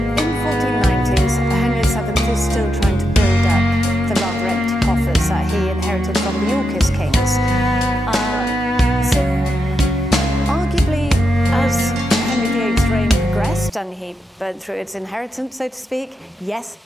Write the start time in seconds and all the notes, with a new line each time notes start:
Already playing: G#1 G#2 B2 D#3 G#3 A#3 G#4
0.16 D#3 B3, cross-stick, closed hi-hat
0.49 D#4, closed hi-hat
0.82 B1 B3, kick, closed hi-hat
1.15 C#2 C#3 A#3 F#4, kick, closed hi-hat
1.50 F#3, closed hi-hat
1.83 A#3, kick, closed hi-hat
2.15 C#2 C#3 D#3 G#3 C#4 F4, cross-stick, closed hi-hat
2.50 D#4, closed hi-hat
2.82 F1 G#3, kick, closed hi-hat
3.16 F#1 F#2 A#3, kick, crash
3.50 F#3, closed hi-hat
3.83 C#4, closed hi-hat
4.16 A#3, snare, closed hi-hat
4.49 C#4, closed hi-hat
4.81 C#2 A#3, kick, closed hi-hat
5.15 D#2 D#3 F#3, kick, closed hi-hat
5.49 A#3, closed hi-hat
5.82 F#3 F#4, closed hi-hat
6.15 G#3 C#4, snare, closed hi-hat
6.23 F#3
6.30 G#3
6.47 F#4, closed hi-hat
6.80 F#1 C#4, kick, closed hi-hat
7.14 G#1 G#2 B3, kick, closed hi-hat
7.48 F#3, closed hi-hat
7.81 D#4, closed hi-hat
8.13 B3, snare, closed hi-hat
8.47 D#4, closed hi-hat
8.78 B1 B3, kick, closed hi-hat
9.12 C#2 C#3 F#3, kick, closed hi-hat
9.45 F#3, closed hi-hat
9.79 F#3 C#4, kick, closed hi-hat
10.11 C#2 C#3 G#3, snare, closed hi-hat
10.44 D#4, closed hi-hat
10.77 F1 G#3, kick, closed hi-hat
11.11 F#1 F#2, kick, closed hi-hat
11.15 A#3
11.45 F3, closed hi-hat
11.78 B3, closed hi-hat
11.96 C#4
12.10 G#3 A#3, snare, closed hi-hat
12.28 A#3
12.45 C#4, closed hi-hat
12.77 F#1 A#3, kick, closed hi-hat
13.10 G#1 G#2, kick, closed hi-hat
13.14 F#3
13.44 F#3, closed hi-hat